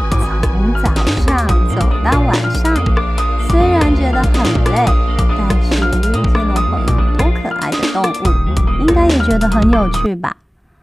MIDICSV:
0, 0, Header, 1, 6, 480
1, 0, Start_track
1, 0, Tempo, 422535
1, 1692, Time_signature, 4, 2, 24, 8
1, 11428, End_track
2, 0, Start_track
2, 0, Title_t, "Grand piano"
2, 0, Program_c, 0, 0
2, 131, Note_on_c, 0, 86, 82
2, 234, Note_off_c, 0, 86, 0
2, 251, Note_on_c, 0, 87, 76
2, 816, Note_off_c, 0, 87, 0
2, 852, Note_on_c, 0, 89, 79
2, 1058, Note_off_c, 0, 89, 0
2, 1093, Note_on_c, 0, 87, 79
2, 1431, Note_off_c, 0, 87, 0
2, 1452, Note_on_c, 0, 86, 89
2, 1657, Note_off_c, 0, 86, 0
2, 1692, Note_on_c, 0, 87, 111
2, 2030, Note_off_c, 0, 87, 0
2, 2052, Note_on_c, 0, 86, 72
2, 2155, Note_off_c, 0, 86, 0
2, 2170, Note_on_c, 0, 87, 82
2, 2735, Note_off_c, 0, 87, 0
2, 2771, Note_on_c, 0, 89, 82
2, 2977, Note_off_c, 0, 89, 0
2, 3012, Note_on_c, 0, 89, 76
2, 3115, Note_off_c, 0, 89, 0
2, 3132, Note_on_c, 0, 87, 82
2, 3337, Note_off_c, 0, 87, 0
2, 3371, Note_on_c, 0, 86, 87
2, 3577, Note_off_c, 0, 86, 0
2, 3613, Note_on_c, 0, 87, 109
2, 3951, Note_off_c, 0, 87, 0
2, 3971, Note_on_c, 0, 86, 81
2, 4074, Note_off_c, 0, 86, 0
2, 4092, Note_on_c, 0, 87, 70
2, 4656, Note_off_c, 0, 87, 0
2, 4692, Note_on_c, 0, 89, 80
2, 4897, Note_off_c, 0, 89, 0
2, 4932, Note_on_c, 0, 87, 75
2, 5270, Note_off_c, 0, 87, 0
2, 5290, Note_on_c, 0, 86, 79
2, 5496, Note_off_c, 0, 86, 0
2, 5531, Note_on_c, 0, 87, 123
2, 5870, Note_off_c, 0, 87, 0
2, 5892, Note_on_c, 0, 86, 77
2, 5995, Note_off_c, 0, 86, 0
2, 6012, Note_on_c, 0, 87, 91
2, 6576, Note_off_c, 0, 87, 0
2, 6612, Note_on_c, 0, 89, 93
2, 6817, Note_off_c, 0, 89, 0
2, 6853, Note_on_c, 0, 89, 75
2, 6955, Note_off_c, 0, 89, 0
2, 6972, Note_on_c, 0, 87, 88
2, 7177, Note_off_c, 0, 87, 0
2, 7212, Note_on_c, 0, 86, 87
2, 7418, Note_off_c, 0, 86, 0
2, 7453, Note_on_c, 0, 87, 119
2, 7791, Note_off_c, 0, 87, 0
2, 7813, Note_on_c, 0, 86, 80
2, 7915, Note_off_c, 0, 86, 0
2, 7932, Note_on_c, 0, 87, 76
2, 8496, Note_off_c, 0, 87, 0
2, 8532, Note_on_c, 0, 89, 78
2, 8737, Note_off_c, 0, 89, 0
2, 8772, Note_on_c, 0, 87, 81
2, 9110, Note_off_c, 0, 87, 0
2, 9133, Note_on_c, 0, 86, 83
2, 9338, Note_off_c, 0, 86, 0
2, 9373, Note_on_c, 0, 87, 116
2, 9711, Note_off_c, 0, 87, 0
2, 9732, Note_on_c, 0, 86, 70
2, 9834, Note_off_c, 0, 86, 0
2, 9852, Note_on_c, 0, 87, 85
2, 10416, Note_off_c, 0, 87, 0
2, 10452, Note_on_c, 0, 89, 90
2, 10657, Note_off_c, 0, 89, 0
2, 10692, Note_on_c, 0, 89, 74
2, 10794, Note_off_c, 0, 89, 0
2, 10812, Note_on_c, 0, 87, 83
2, 11017, Note_off_c, 0, 87, 0
2, 11051, Note_on_c, 0, 86, 84
2, 11257, Note_off_c, 0, 86, 0
2, 11293, Note_on_c, 0, 87, 107
2, 11428, Note_off_c, 0, 87, 0
2, 11428, End_track
3, 0, Start_track
3, 0, Title_t, "String section"
3, 0, Program_c, 1, 48
3, 0, Note_on_c, 1, 66, 85
3, 0, Note_on_c, 1, 71, 78
3, 0, Note_on_c, 1, 80, 91
3, 1653, Note_off_c, 1, 80, 0
3, 1654, Note_off_c, 1, 66, 0
3, 1654, Note_off_c, 1, 71, 0
3, 1692, Note_on_c, 1, 62, 81
3, 1692, Note_on_c, 1, 70, 75
3, 1692, Note_on_c, 1, 77, 89
3, 9327, Note_off_c, 1, 62, 0
3, 9327, Note_off_c, 1, 70, 0
3, 9327, Note_off_c, 1, 77, 0
3, 11428, End_track
4, 0, Start_track
4, 0, Title_t, "Clean electric guitar"
4, 0, Program_c, 2, 27
4, 1694, Note_on_c, 2, 53, 95
4, 1933, Note_on_c, 2, 58, 81
4, 2172, Note_on_c, 2, 62, 85
4, 2406, Note_on_c, 2, 65, 88
4, 2893, Note_off_c, 2, 53, 0
4, 3116, Note_off_c, 2, 58, 0
4, 3129, Note_on_c, 2, 58, 90
4, 3348, Note_off_c, 2, 62, 0
4, 3362, Note_on_c, 2, 62, 91
4, 3604, Note_on_c, 2, 53, 101
4, 3609, Note_off_c, 2, 65, 0
4, 3840, Note_off_c, 2, 58, 0
4, 3854, Note_on_c, 2, 58, 82
4, 4081, Note_off_c, 2, 62, 0
4, 4095, Note_on_c, 2, 62, 84
4, 4333, Note_on_c, 2, 65, 84
4, 4808, Note_off_c, 2, 53, 0
4, 5034, Note_off_c, 2, 58, 0
4, 5048, Note_on_c, 2, 58, 83
4, 5284, Note_off_c, 2, 62, 0
4, 5298, Note_on_c, 2, 62, 92
4, 5526, Note_on_c, 2, 53, 86
4, 5533, Note_off_c, 2, 65, 0
4, 5755, Note_off_c, 2, 58, 0
4, 5768, Note_on_c, 2, 58, 88
4, 6008, Note_off_c, 2, 62, 0
4, 6021, Note_on_c, 2, 62, 98
4, 6246, Note_on_c, 2, 65, 87
4, 6729, Note_off_c, 2, 53, 0
4, 6966, Note_off_c, 2, 58, 0
4, 6980, Note_on_c, 2, 58, 85
4, 7206, Note_off_c, 2, 62, 0
4, 7220, Note_on_c, 2, 62, 83
4, 7449, Note_off_c, 2, 65, 0
4, 7449, Note_on_c, 2, 53, 99
4, 7682, Note_off_c, 2, 58, 0
4, 7695, Note_on_c, 2, 58, 81
4, 7921, Note_off_c, 2, 62, 0
4, 7934, Note_on_c, 2, 62, 88
4, 8171, Note_on_c, 2, 65, 90
4, 8650, Note_off_c, 2, 53, 0
4, 8879, Note_off_c, 2, 58, 0
4, 8893, Note_on_c, 2, 58, 82
4, 9115, Note_off_c, 2, 62, 0
4, 9129, Note_on_c, 2, 62, 87
4, 9367, Note_on_c, 2, 51, 95
4, 9370, Note_off_c, 2, 62, 0
4, 9371, Note_off_c, 2, 65, 0
4, 9372, Note_off_c, 2, 58, 0
4, 9617, Note_on_c, 2, 54, 85
4, 9855, Note_on_c, 2, 58, 93
4, 10088, Note_on_c, 2, 63, 85
4, 10569, Note_off_c, 2, 51, 0
4, 10793, Note_off_c, 2, 54, 0
4, 10807, Note_on_c, 2, 54, 83
4, 11039, Note_off_c, 2, 58, 0
4, 11052, Note_on_c, 2, 58, 85
4, 11290, Note_off_c, 2, 63, 0
4, 11291, Note_on_c, 2, 51, 100
4, 11428, Note_off_c, 2, 51, 0
4, 11428, Note_off_c, 2, 54, 0
4, 11428, Note_off_c, 2, 58, 0
4, 11428, End_track
5, 0, Start_track
5, 0, Title_t, "808-style bass"
5, 0, Program_c, 3, 38
5, 11, Note_on_c, 3, 32, 98
5, 126, Note_off_c, 3, 32, 0
5, 132, Note_on_c, 3, 44, 104
5, 244, Note_off_c, 3, 44, 0
5, 251, Note_on_c, 3, 32, 107
5, 482, Note_off_c, 3, 32, 0
5, 491, Note_on_c, 3, 32, 108
5, 952, Note_off_c, 3, 32, 0
5, 972, Note_on_c, 3, 32, 112
5, 1211, Note_on_c, 3, 44, 102
5, 1228, Note_off_c, 3, 32, 0
5, 1326, Note_off_c, 3, 44, 0
5, 1332, Note_on_c, 3, 39, 98
5, 1678, Note_off_c, 3, 39, 0
5, 1692, Note_on_c, 3, 34, 111
5, 1932, Note_on_c, 3, 46, 103
5, 1949, Note_off_c, 3, 34, 0
5, 2046, Note_off_c, 3, 46, 0
5, 2052, Note_on_c, 3, 34, 107
5, 2292, Note_on_c, 3, 38, 104
5, 2309, Note_off_c, 3, 34, 0
5, 2406, Note_off_c, 3, 38, 0
5, 2411, Note_on_c, 3, 46, 109
5, 2872, Note_off_c, 3, 46, 0
5, 2892, Note_on_c, 3, 34, 109
5, 3131, Note_on_c, 3, 41, 102
5, 3148, Note_off_c, 3, 34, 0
5, 3246, Note_off_c, 3, 41, 0
5, 3252, Note_on_c, 3, 34, 97
5, 3943, Note_off_c, 3, 34, 0
5, 3972, Note_on_c, 3, 34, 102
5, 4084, Note_off_c, 3, 34, 0
5, 4091, Note_on_c, 3, 41, 107
5, 4322, Note_off_c, 3, 41, 0
5, 4332, Note_on_c, 3, 38, 113
5, 4692, Note_on_c, 3, 32, 104
5, 4709, Note_off_c, 3, 38, 0
5, 4806, Note_off_c, 3, 32, 0
5, 4812, Note_on_c, 3, 34, 110
5, 5052, Note_on_c, 3, 46, 100
5, 5069, Note_off_c, 3, 34, 0
5, 5166, Note_off_c, 3, 46, 0
5, 5172, Note_on_c, 3, 46, 98
5, 5518, Note_off_c, 3, 46, 0
5, 5532, Note_on_c, 3, 34, 119
5, 5878, Note_off_c, 3, 34, 0
5, 5892, Note_on_c, 3, 34, 108
5, 6133, Note_on_c, 3, 32, 103
5, 6150, Note_off_c, 3, 34, 0
5, 6247, Note_off_c, 3, 32, 0
5, 6252, Note_on_c, 3, 34, 109
5, 6713, Note_off_c, 3, 34, 0
5, 6732, Note_on_c, 3, 34, 109
5, 6972, Note_on_c, 3, 46, 104
5, 6989, Note_off_c, 3, 34, 0
5, 7086, Note_off_c, 3, 46, 0
5, 7092, Note_on_c, 3, 34, 107
5, 7573, Note_on_c, 3, 41, 100
5, 7590, Note_off_c, 3, 34, 0
5, 7693, Note_on_c, 3, 34, 100
5, 7710, Note_off_c, 3, 41, 0
5, 7806, Note_off_c, 3, 34, 0
5, 7812, Note_on_c, 3, 46, 102
5, 7927, Note_off_c, 3, 46, 0
5, 7933, Note_on_c, 3, 34, 110
5, 8163, Note_off_c, 3, 34, 0
5, 8171, Note_on_c, 3, 34, 108
5, 8402, Note_off_c, 3, 34, 0
5, 9372, Note_on_c, 3, 27, 111
5, 9612, Note_on_c, 3, 39, 102
5, 9629, Note_off_c, 3, 27, 0
5, 9726, Note_off_c, 3, 39, 0
5, 9732, Note_on_c, 3, 27, 108
5, 9971, Note_on_c, 3, 30, 100
5, 9989, Note_off_c, 3, 27, 0
5, 10086, Note_off_c, 3, 30, 0
5, 10091, Note_on_c, 3, 39, 106
5, 10552, Note_off_c, 3, 39, 0
5, 10572, Note_on_c, 3, 27, 111
5, 10811, Note_on_c, 3, 34, 103
5, 10828, Note_off_c, 3, 27, 0
5, 10925, Note_off_c, 3, 34, 0
5, 10932, Note_on_c, 3, 27, 97
5, 11428, Note_off_c, 3, 27, 0
5, 11428, End_track
6, 0, Start_track
6, 0, Title_t, "Drums"
6, 132, Note_on_c, 9, 36, 89
6, 132, Note_on_c, 9, 42, 82
6, 245, Note_off_c, 9, 36, 0
6, 246, Note_off_c, 9, 42, 0
6, 491, Note_on_c, 9, 36, 97
6, 491, Note_on_c, 9, 37, 99
6, 492, Note_on_c, 9, 42, 83
6, 604, Note_off_c, 9, 37, 0
6, 605, Note_off_c, 9, 36, 0
6, 605, Note_off_c, 9, 42, 0
6, 972, Note_on_c, 9, 36, 90
6, 972, Note_on_c, 9, 42, 71
6, 1085, Note_off_c, 9, 42, 0
6, 1086, Note_off_c, 9, 36, 0
6, 1092, Note_on_c, 9, 42, 83
6, 1093, Note_on_c, 9, 38, 71
6, 1205, Note_off_c, 9, 42, 0
6, 1206, Note_off_c, 9, 38, 0
6, 1212, Note_on_c, 9, 38, 110
6, 1212, Note_on_c, 9, 42, 65
6, 1326, Note_off_c, 9, 38, 0
6, 1326, Note_off_c, 9, 42, 0
6, 1332, Note_on_c, 9, 36, 98
6, 1446, Note_off_c, 9, 36, 0
6, 1452, Note_on_c, 9, 37, 103
6, 1452, Note_on_c, 9, 42, 92
6, 1565, Note_off_c, 9, 42, 0
6, 1566, Note_off_c, 9, 37, 0
6, 1572, Note_on_c, 9, 42, 73
6, 1685, Note_off_c, 9, 42, 0
6, 1692, Note_on_c, 9, 36, 111
6, 1692, Note_on_c, 9, 42, 83
6, 1805, Note_off_c, 9, 42, 0
6, 1806, Note_off_c, 9, 36, 0
6, 2052, Note_on_c, 9, 36, 90
6, 2052, Note_on_c, 9, 42, 80
6, 2165, Note_off_c, 9, 36, 0
6, 2166, Note_off_c, 9, 42, 0
6, 2411, Note_on_c, 9, 36, 98
6, 2411, Note_on_c, 9, 37, 100
6, 2412, Note_on_c, 9, 42, 81
6, 2525, Note_off_c, 9, 36, 0
6, 2525, Note_off_c, 9, 37, 0
6, 2526, Note_off_c, 9, 42, 0
6, 2652, Note_on_c, 9, 38, 119
6, 2765, Note_off_c, 9, 38, 0
6, 2892, Note_on_c, 9, 42, 70
6, 3006, Note_off_c, 9, 42, 0
6, 3012, Note_on_c, 9, 42, 81
6, 3125, Note_off_c, 9, 42, 0
6, 3132, Note_on_c, 9, 42, 64
6, 3246, Note_off_c, 9, 42, 0
6, 3252, Note_on_c, 9, 36, 99
6, 3366, Note_off_c, 9, 36, 0
6, 3373, Note_on_c, 9, 37, 103
6, 3487, Note_off_c, 9, 37, 0
6, 3612, Note_on_c, 9, 42, 86
6, 3726, Note_off_c, 9, 42, 0
6, 3972, Note_on_c, 9, 36, 92
6, 3972, Note_on_c, 9, 42, 82
6, 4086, Note_off_c, 9, 36, 0
6, 4086, Note_off_c, 9, 42, 0
6, 4331, Note_on_c, 9, 36, 97
6, 4331, Note_on_c, 9, 37, 104
6, 4332, Note_on_c, 9, 42, 81
6, 4445, Note_off_c, 9, 36, 0
6, 4445, Note_off_c, 9, 37, 0
6, 4446, Note_off_c, 9, 42, 0
6, 4812, Note_on_c, 9, 36, 90
6, 4812, Note_on_c, 9, 42, 70
6, 4926, Note_off_c, 9, 36, 0
6, 4926, Note_off_c, 9, 42, 0
6, 4932, Note_on_c, 9, 42, 82
6, 4933, Note_on_c, 9, 38, 75
6, 5046, Note_off_c, 9, 42, 0
6, 5047, Note_off_c, 9, 38, 0
6, 5052, Note_on_c, 9, 38, 104
6, 5052, Note_on_c, 9, 42, 65
6, 5166, Note_off_c, 9, 38, 0
6, 5166, Note_off_c, 9, 42, 0
6, 5172, Note_on_c, 9, 36, 97
6, 5286, Note_off_c, 9, 36, 0
6, 5292, Note_on_c, 9, 42, 90
6, 5293, Note_on_c, 9, 37, 101
6, 5406, Note_off_c, 9, 42, 0
6, 5407, Note_off_c, 9, 37, 0
6, 5412, Note_on_c, 9, 42, 70
6, 5526, Note_off_c, 9, 42, 0
6, 5532, Note_on_c, 9, 36, 115
6, 5532, Note_on_c, 9, 42, 85
6, 5645, Note_off_c, 9, 42, 0
6, 5646, Note_off_c, 9, 36, 0
6, 5892, Note_on_c, 9, 36, 91
6, 5892, Note_on_c, 9, 42, 81
6, 6006, Note_off_c, 9, 36, 0
6, 6006, Note_off_c, 9, 42, 0
6, 6251, Note_on_c, 9, 36, 99
6, 6251, Note_on_c, 9, 37, 102
6, 6252, Note_on_c, 9, 42, 84
6, 6364, Note_off_c, 9, 37, 0
6, 6365, Note_off_c, 9, 36, 0
6, 6365, Note_off_c, 9, 42, 0
6, 6492, Note_on_c, 9, 38, 115
6, 6606, Note_off_c, 9, 38, 0
6, 6732, Note_on_c, 9, 42, 72
6, 6846, Note_off_c, 9, 42, 0
6, 6852, Note_on_c, 9, 42, 82
6, 6966, Note_off_c, 9, 42, 0
6, 6972, Note_on_c, 9, 42, 68
6, 7086, Note_off_c, 9, 42, 0
6, 7092, Note_on_c, 9, 36, 100
6, 7206, Note_off_c, 9, 36, 0
6, 7213, Note_on_c, 9, 37, 103
6, 7326, Note_off_c, 9, 37, 0
6, 7452, Note_on_c, 9, 42, 80
6, 7566, Note_off_c, 9, 42, 0
6, 7812, Note_on_c, 9, 36, 89
6, 7812, Note_on_c, 9, 42, 80
6, 7925, Note_off_c, 9, 36, 0
6, 7926, Note_off_c, 9, 42, 0
6, 8171, Note_on_c, 9, 36, 97
6, 8171, Note_on_c, 9, 37, 103
6, 8172, Note_on_c, 9, 42, 83
6, 8284, Note_off_c, 9, 37, 0
6, 8285, Note_off_c, 9, 36, 0
6, 8286, Note_off_c, 9, 42, 0
6, 8652, Note_on_c, 9, 42, 69
6, 8766, Note_off_c, 9, 42, 0
6, 8772, Note_on_c, 9, 42, 83
6, 8773, Note_on_c, 9, 38, 71
6, 8886, Note_off_c, 9, 42, 0
6, 8887, Note_off_c, 9, 38, 0
6, 8892, Note_on_c, 9, 38, 103
6, 8892, Note_on_c, 9, 42, 66
6, 9006, Note_off_c, 9, 38, 0
6, 9006, Note_off_c, 9, 42, 0
6, 9132, Note_on_c, 9, 42, 88
6, 9133, Note_on_c, 9, 37, 101
6, 9246, Note_off_c, 9, 37, 0
6, 9246, Note_off_c, 9, 42, 0
6, 9252, Note_on_c, 9, 42, 69
6, 9366, Note_off_c, 9, 42, 0
6, 9372, Note_on_c, 9, 36, 113
6, 9372, Note_on_c, 9, 42, 82
6, 9485, Note_off_c, 9, 36, 0
6, 9485, Note_off_c, 9, 42, 0
6, 9731, Note_on_c, 9, 36, 92
6, 9732, Note_on_c, 9, 42, 85
6, 9845, Note_off_c, 9, 36, 0
6, 9845, Note_off_c, 9, 42, 0
6, 10091, Note_on_c, 9, 36, 97
6, 10091, Note_on_c, 9, 37, 99
6, 10092, Note_on_c, 9, 42, 83
6, 10204, Note_off_c, 9, 37, 0
6, 10205, Note_off_c, 9, 36, 0
6, 10205, Note_off_c, 9, 42, 0
6, 10332, Note_on_c, 9, 38, 118
6, 10445, Note_off_c, 9, 38, 0
6, 10572, Note_on_c, 9, 42, 70
6, 10685, Note_off_c, 9, 42, 0
6, 10692, Note_on_c, 9, 42, 81
6, 10806, Note_off_c, 9, 42, 0
6, 10812, Note_on_c, 9, 42, 66
6, 10925, Note_off_c, 9, 42, 0
6, 10932, Note_on_c, 9, 36, 99
6, 11046, Note_off_c, 9, 36, 0
6, 11052, Note_on_c, 9, 37, 103
6, 11166, Note_off_c, 9, 37, 0
6, 11292, Note_on_c, 9, 42, 86
6, 11406, Note_off_c, 9, 42, 0
6, 11428, End_track
0, 0, End_of_file